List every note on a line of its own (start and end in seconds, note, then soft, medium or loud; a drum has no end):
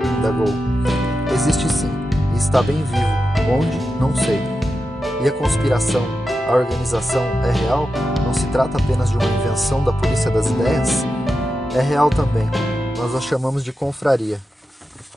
0.00 0.62 E1 medium
0.00 0.88 G4 medium
0.00 3.33 D5 medium
0.00 3.33 G5 medium
0.00 3.33 B5 medium
0.00 3.33 E6 medium
0.00 closed hi-hat medium
0.04 0.83 B3 medium
0.46 closed hi-hat medium
0.66 2.08 B1 medium
0.85 1.27 D4 medium
0.85 1.29 B4 medium
0.85 snare medium
0.85 closed hi-hat medium
1.26 3.33 D3 medium
1.26 3.33 G3 soft
1.26 3.34 B3 medium
1.26 2.99 D5 medium
1.26 closed hi-hat medium
1.30 2.92 F4 medium
1.50 kick medium
1.70 kick medium
1.70 closed hi-hat medium
2.12 2.91 G1 medium
2.12 kick medium
2.12 closed hi-hat medium
2.54 snare loud
2.54 closed hi-hat medium
2.93 3.37 G1 medium
2.93 3.35 B4 medium
2.93 3.37 G5 medium
2.93 closed hi-hat medium
3.35 3.95 A1 medium
3.35 6.67 B2 medium
3.35 6.66 C3 soft
3.35 6.67 A3 soft
3.35 4.17 A4 medium
3.35 6.67 C5 medium
3.35 4.16 E5 medium
3.35 6.67 A5 medium
3.35 13.32 B5 medium
3.35 6.67 E6 medium
3.35 kick medium
3.35 closed hi-hat medium
3.60 snare soft
3.80 closed hi-hat medium
4.00 5.41 C2 medium
4.18 5.00 A4 medium
4.18 5.05 E5 medium
4.18 closed hi-hat medium
4.22 snare loud
4.62 kick medium
4.62 closed hi-hat medium
5.02 5.43 A4 medium
5.02 5.46 D5 medium
5.02 closed hi-hat medium
5.43 6.25 A1 medium
5.43 6.25 E4 medium
5.43 6.30 C5 medium
5.43 kick medium
5.43 closed hi-hat medium
5.87 snare loud
5.87 closed hi-hat medium
6.27 7.08 G4 medium
6.27 7.08 E5 medium
6.27 closed hi-hat medium
6.70 7.29 E1 medium
6.70 10.00 D5 medium
6.70 10.00 G5 medium
6.70 13.32 E6 medium
6.70 closed hi-hat medium
6.93 snare soft
7.09 7.91 G4 medium
7.09 7.96 E5 medium
7.09 closed hi-hat medium
7.33 8.75 B1 medium
7.54 snare medium
7.54 closed hi-hat medium
7.93 9.99 D3 soft
7.93 9.99 G3 soft
7.93 10.00 B3 medium
7.93 8.75 F4 medium
7.93 8.74 D5 medium
7.93 closed hi-hat medium
8.16 kick medium
8.37 kick medium
8.37 closed hi-hat medium
8.79 9.58 G1 medium
8.79 kick medium
8.79 closed hi-hat medium
9.20 10.00 G4 medium
9.20 10.06 D5 medium
9.20 snare loud
9.20 closed hi-hat medium
9.62 10.00 G1 medium
9.62 closed hi-hat medium
10.03 10.62 A1 medium
10.03 10.62 A4 medium
10.03 13.32 C5 medium
10.03 10.64 E5 medium
10.03 13.32 A5 medium
10.03 kick loud
10.03 closed hi-hat medium
10.45 13.32 B2 medium
10.45 13.32 C3 medium
10.45 13.32 A3 soft
10.45 closed hi-hat medium
10.65 12.08 C2 medium
10.65 11.25 G4 medium
10.65 11.24 E5 medium
10.87 snare medium
10.87 closed hi-hat medium
11.27 12.50 F4 medium
11.27 12.48 D5 medium
11.27 kick medium
11.27 closed hi-hat medium
11.70 closed hi-hat medium
12.12 12.91 A1 medium
12.12 kick medium
12.12 closed hi-hat medium
12.53 13.32 E4 medium
12.53 13.32 C5 medium
12.53 snare loud
12.53 closed hi-hat medium
12.95 closed hi-hat medium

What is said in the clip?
indagou. Existe sim, e está bem vivo. Onde? Não sei. E a conspiração, a organização é real? Não se trata apenas de uma invenção da polícia das ideias? É real também. Nós a chamamos de confraria.